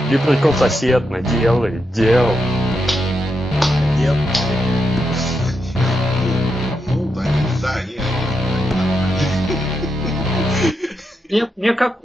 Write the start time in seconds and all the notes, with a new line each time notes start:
Already playing: D2
0.13 C#2
0.50 B0 B1
0.70 muted distorted electric guitar stroke, muted fingered electric bass stroke
0.88 B0 B1
1.25 D1 D2
1.44 B0 B1
2.00 B0 B1
2.75 F#1 F#2
3.51 D1 D2
4.25 B0 B1
5.00 E1 E2
5.38 B0 B1
5.75 B0 B1
6.50 B0 B1
6.69 muted fingered electric bass stroke, muted distorted electric guitar stroke
6.88 B0 B1
7.25 D1 D2
7.43 B0 B1
7.99 B0 B1
8.74 F#1 F#2
9.48 D1 D2
10.24 B0 B1